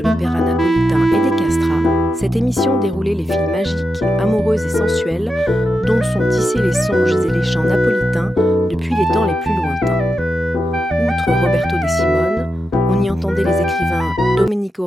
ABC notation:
X:1
M:4/4
L:1/8
Q:1/4=165
K:Em
V:1 name="Clarinet"
A, B,2 E2 E2 E- | E6 z2 | z2 d d B2 d d- | d B B2 z d B A |
B ^d B A B d B A | B B6 z | z a2 g a g e d | B2 z g d g g d |
g e4 z3 | z B d g2 b b A |]
V:2 name="Upright piano"
z2 [B,EG] z3 [B,EG] z | z2 [B,EG] z3 [B,EG] z | z2 [B,EG] z3 [B,EG] z | z2 [B,EA] z3 [B,EA] z |
z2 [B,^DF] z3 [B,DF] z | z2 [B,^DF] z3 [B,DA] z | z2 [B,EG] z3 [B,EG] z | z2 [B,EG] z3 [B,EG] z |
z2 [B,EF] z3 [B,EG] z | z2 [B,EG] z3 [B,EF] z |]
V:3 name="Fingered electric bass" clef=bass
E,,4 B,,,2 G,,2 | E,,4 B,,,2 G,,2 | E,,4 E,,2 B,,,2 | E,,4 E,,2 B,,,2 |
B,,,4 B,,,2 F,,2 | B,,,4 B,,,2 F,,2 | E,,4 E,,2 B,,,2 | E,,4 E,,2 B,,,2 |
E,,4 E,,2 B,,,2 | E,,4 E,,2 B,,,2 |]